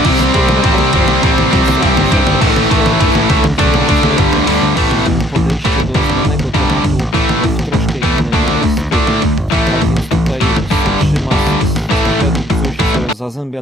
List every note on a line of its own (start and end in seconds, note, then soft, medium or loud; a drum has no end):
0.05 0.15 C2 loud
0.05 0.35 C3 medium
0.05 0.35 G3 loud
0.05 0.34 C4 loud
0.05 kick loud
0.05 crash loud
0.19 0.30 C2 medium
0.19 snare loud
0.34 0.44 C2 loud
0.34 0.62 C3 medium
0.34 0.63 G3 loud
0.34 0.63 C4 loud
0.34 kick loud
0.34 ride medium
0.49 0.59 C2 loud
0.49 snare loud
0.63 0.74 A1 loud
0.63 0.93 C3 medium
0.63 0.93 G3 medium
0.63 0.92 C4 medium
0.63 kick loud
0.63 ride medium
0.78 0.88 C2 medium
0.78 snare loud
0.93 1.04 G1 medium
0.93 1.22 C3 medium
0.93 1.23 G3 loud
0.93 1.24 C4 loud
0.93 kick loud
0.93 ride medium
1.08 1.18 C2 medium
1.08 snare loud
1.23 1.33 A1 medium
1.23 1.52 C3 loud
1.23 1.51 G3 loud
1.23 1.51 C4 loud
1.23 kick loud
1.23 ride medium
1.38 1.48 A1 loud
1.38 snare loud
1.52 1.62 C2 loud
1.52 1.81 C3 medium
1.52 1.81 G3 loud
1.52 1.83 C4 loud
1.52 kick loud
1.52 ride medium
1.68 1.77 C2 medium
1.68 snare loud
1.82 1.92 C2 loud
1.82 2.11 C3 medium
1.82 2.10 G3 medium
1.82 2.10 C4 medium
1.82 kick loud
1.82 ride medium
1.97 2.07 G1 medium
1.97 snare loud
2.11 2.21 G2 loud
2.11 2.40 C3 medium
2.11 2.40 G3 loud
2.11 2.40 C4 loud
2.11 kick loud
2.11 ride medium
2.27 2.36 G1 medium
2.27 snare loud
2.40 2.51 A1 loud
2.40 2.70 A2 loud
2.40 2.70 E3 loud
2.40 2.69 A3 loud
2.40 kick loud
2.40 crash loud
2.56 2.66 A1 loud
2.56 snare loud
2.70 2.81 A1 loud
2.70 2.98 A2 medium
2.70 2.99 E3 loud
2.70 2.99 A3 loud
2.70 kick loud
2.70 ride medium
2.86 2.95 A1 medium
2.86 snare loud
2.99 3.10 G1 loud
2.99 3.30 A2 medium
2.99 3.29 E3 medium
2.99 3.29 A3 loud
2.99 kick loud
2.99 ride medium
3.15 3.25 A1 loud
3.15 snare loud
3.30 3.40 C#2 loud
3.30 3.44 A2 loud
3.30 3.44 E3 loud
3.30 3.44 A3 loud
3.30 kick loud
3.30 ride medium
3.44 3.54 D2 loud
3.44 snare loud
3.58 3.69 B1 loud
3.58 3.88 D3 loud
3.58 3.87 A3 loud
3.58 3.87 D4 loud
3.58 kick loud
3.58 ride medium
3.74 3.83 B1 medium
3.74 snare loud
3.88 3.98 D2 loud
3.88 4.16 D3 medium
3.88 4.17 A3 loud
3.88 4.17 D4 loud
3.88 kick loud
3.88 ride medium
4.03 4.13 D2 medium
4.03 snare loud
4.17 4.28 G1 loud
4.17 4.46 G2 medium
4.17 4.46 D3 loud
4.17 4.45 G3 loud
4.17 kick loud
4.17 ride medium
4.33 4.42 D2 medium
4.33 snare loud
4.46 4.57 D2 medium
4.46 4.76 G2 medium
4.46 4.75 D3 loud
4.46 4.76 G3 loud
4.46 ride medium
4.62 4.72 D2 loud
4.75 4.86 A1 medium
4.75 5.05 A2 medium
4.75 5.05 E3 medium
4.75 5.06 A3 medium
4.75 kick loud
4.75 open hi-hat medium
4.75 crash loud
4.91 5.01 A1 medium
4.91 snare loud
5.06 5.25 A1 medium
5.06 5.20 A2 medium
5.06 5.20 E3 medium
5.06 kick loud
5.06 open hi-hat medium
5.20 snare loud
5.35 5.55 A1 medium
5.35 5.49 A2 medium
5.35 5.49 E3 medium
5.35 kick loud
5.35 open hi-hat medium
5.50 snare loud
5.65 5.75 A1 medium
5.65 5.79 A2 medium
5.65 5.80 E3 medium
5.65 5.80 A3 loud
5.65 kick loud
5.65 open hi-hat medium
5.80 5.90 G1 medium
5.80 snare loud
5.94 6.04 G1 medium
5.94 6.23 G2 medium
5.94 6.23 D3 medium
5.94 6.24 G3 medium
5.94 kick loud
5.94 open hi-hat medium
6.09 6.19 G1 medium
6.09 snare loud
6.25 6.35 G1 medium
6.25 6.38 G2 medium
6.25 6.38 D3 medium
6.25 kick loud
6.25 open hi-hat medium
6.39 6.49 G1 medium
6.39 snare loud
6.54 6.64 G1 medium
6.54 6.83 G2 medium
6.54 6.83 D3 medium
6.54 6.84 G3 medium
6.54 kick loud
6.54 open hi-hat medium
6.68 6.78 D2 medium
6.68 snare loud
6.84 6.94 G1 medium
6.84 6.98 G2 medium
6.84 6.98 D3 medium
6.84 kick loud
6.84 open hi-hat medium
6.99 7.08 A1 medium
6.99 snare loud
7.13 7.24 A1 medium
7.13 7.42 A2 medium
7.13 7.42 E3 medium
7.13 7.43 A3 loud
7.13 kick loud
7.13 open hi-hat medium
7.28 7.38 A1 medium
7.28 snare loud
7.43 7.63 A1 medium
7.43 7.57 A2 medium
7.43 7.57 E3 medium
7.43 kick loud
7.43 open hi-hat medium
7.59 snare loud
7.73 7.93 A1 medium
7.73 7.87 A2 medium
7.73 7.87 E3 medium
7.73 kick loud
7.73 open hi-hat medium
7.89 snare loud
8.02 8.13 E2 medium
8.02 8.17 A2 medium
8.02 8.17 E3 loud
8.02 8.17 A3 loud
8.02 kick loud
8.02 open hi-hat medium
8.17 8.27 D2 medium
8.17 snare loud
8.32 8.43 D2 medium
8.32 8.61 D3 medium
8.32 8.61 A3 loud
8.32 8.62 D4 loud
8.32 kick loud
8.32 open hi-hat medium
8.47 8.57 D2 medium
8.47 snare loud
8.62 8.72 D2 medium
8.62 8.76 D3 medium
8.62 8.76 A3 medium
8.62 kick loud
8.62 open hi-hat medium
8.77 8.87 D2 medium
8.77 snare loud
8.92 9.02 D2 medium
8.92 9.20 D3 medium
8.92 9.20 A3 medium
8.92 9.22 D4 medium
8.92 kick loud
8.92 open hi-hat medium
9.07 9.17 A2 medium
9.07 snare loud
9.21 9.32 D2 medium
9.21 9.35 D3 medium
9.21 9.35 A3 medium
9.21 kick loud
9.21 snare medium
9.21 open hi-hat medium
9.37 9.46 G#1 medium
9.37 floor tom medium
9.50 9.62 A1 medium
9.50 9.80 A2 medium
9.50 9.80 E3 medium
9.50 9.81 A3 medium
9.50 kick loud
9.50 open hi-hat medium
9.67 9.77 A1 medium
9.67 snare loud
9.81 10.01 A1 medium
9.81 9.95 A2 medium
9.81 9.95 E3 medium
9.81 kick loud
9.81 open hi-hat medium
9.97 snare loud
10.11 10.31 A1 medium
10.11 10.25 A2 medium
10.11 10.25 E3 medium
10.11 kick loud
10.11 open hi-hat medium
10.26 snare loud
10.41 10.51 A1 medium
10.41 10.55 A2 loud
10.41 10.55 E3 loud
10.41 10.56 A3 loud
10.41 kick loud
10.41 open hi-hat medium
10.56 10.66 G1 medium
10.56 snare loud
10.70 10.81 G1 medium
10.70 10.99 G2 medium
10.70 11.00 D3 loud
10.70 11.00 G3 medium
10.70 kick loud
10.70 open hi-hat medium
10.86 10.95 G1 medium
10.86 snare loud
11.01 11.11 G1 medium
11.01 11.14 G2 medium
11.01 11.15 D3 medium
11.01 kick loud
11.01 open hi-hat medium
11.15 11.25 G1 medium
11.15 snare loud
11.31 11.41 G1 medium
11.31 11.60 G2 medium
11.31 11.60 D3 medium
11.31 11.60 G3 medium
11.31 kick loud
11.31 open hi-hat medium
11.46 11.55 D2 medium
11.46 snare loud
11.61 11.71 G1 medium
11.61 11.74 G2 medium
11.61 11.74 D3 medium
11.61 kick loud
11.61 open hi-hat medium
11.75 11.85 A1 medium
11.75 snare loud
11.89 12.01 A1 medium
11.89 12.19 A2 medium
11.89 12.19 E3 medium
11.89 12.20 A3 medium
11.89 kick loud
11.89 open hi-hat medium
12.05 12.15 A1 medium
12.05 snare loud
12.20 12.40 A1 medium
12.20 12.34 A2 medium
12.20 12.34 E3 medium
12.20 kick loud
12.20 open hi-hat medium
12.35 snare loud
12.50 12.69 A1 medium
12.50 12.63 A2 medium
12.50 12.64 E3 medium
12.50 kick loud
12.50 open hi-hat medium
12.65 snare loud
12.79 12.89 A1 medium
12.79 12.94 A2 medium
12.79 12.94 E3 medium
12.79 12.94 A3 loud
12.79 kick loud
12.79 open hi-hat medium
12.94 13.04 D2 medium
12.94 snare loud
13.09 13.13 D3 medium
13.09 13.13 A3 loud